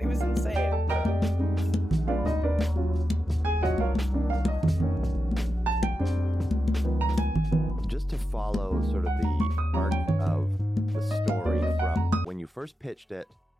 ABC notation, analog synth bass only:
X:1
M:4/4
L:1/8
Q:1/4=176
K:Bb
V:1 name="Analog synth bass" clef=bass
C,,3 E,,3 F,,2- | F,,3 B,,,2 D,, E,,2- | E,,3 E,,3 C,,2- | C,,3 F,,2 _C,, B,,,2- |
B,,,3 F,,3 _D,,2- | _D,,3 _A,,,2 A,,, _G,,,2- | [K:F#] _G,,,3 C,,3 D,,2- | D,,3 =G,,3 ^G,,2- |
G,,3 D,,3 E,,2 |]